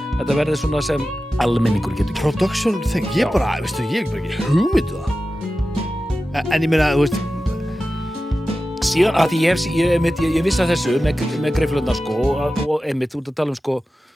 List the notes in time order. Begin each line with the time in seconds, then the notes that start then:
Already playing: B2 D4 B4
0.13 B1, kick
0.28 C#5, snare, closed hi-hat
0.34 C#5
0.62 G#1 F#4, kick, closed hi-hat
0.97 C#5, closed hi-hat
1.32 A1 F#4, kick, closed hi-hat
1.65 B1 D4 B4, snare, closed hi-hat
1.99 A1 A3, kick, open hi-hat
2.21 A4
2.33 A1 A3 C#5, closed hi-hat
2.68 E4, closed hi-hat
2.73 B4
2.86 A1, kick
3.01 C#5, snare, closed hi-hat
3.06 G#4
3.36 B1, kick, closed hi-hat
3.64 B4
3.71 A4 C#5, closed hi-hat
4.05 A1, closed hi-hat
4.38 E4 C#5, snare, closed hi-hat
4.72 F#1 G#4, kick, open hi-hat
5.07 G#1 G#2 A#4, kick, closed hi-hat
5.41 F#3 G#4, closed hi-hat
5.59 G#1, kick
5.75 F#4 A#4, snare, closed hi-hat
6.10 F#1 C4 F#4, kick, closed hi-hat
6.44 F#4, closed hi-hat
6.78 G#1, kick, closed hi-hat
6.90 F4
7.12 A#1 F#3 C#5, snare, closed hi-hat
7.46 A1 A3, kick, closed hi-hat
7.80 A1 A3 A4, closed hi-hat
8.14 C#4, closed hi-hat
8.31 A1, kick
8.46 A4 B4, snare, closed hi-hat
8.82 B1 F#4, kick, closed hi-hat
9.15 B4, snare
9.34 snare
9.50 A1 F#4, high tom
9.68 high tom
9.84 C#2 C#4, mid tom
10.02 mid tom
10.18 A1 F#4 C#5, floor tom
10.35 floor tom
10.50 B1 B2 A3 D4 F#4 B4 F#5, kick, crash
10.85 A3 D4 F#4 G#4 B4, closed hi-hat
11.04 B1, kick
11.19 B2 A3 A4, snare, clap, closed hi-hat
11.53 B1 D4, kick, closed hi-hat
11.88 A3 B4, kick, closed hi-hat
12.23 B1 A4, kick, closed hi-hat
12.57 C#2 A3 B4, snare, clap, closed hi-hat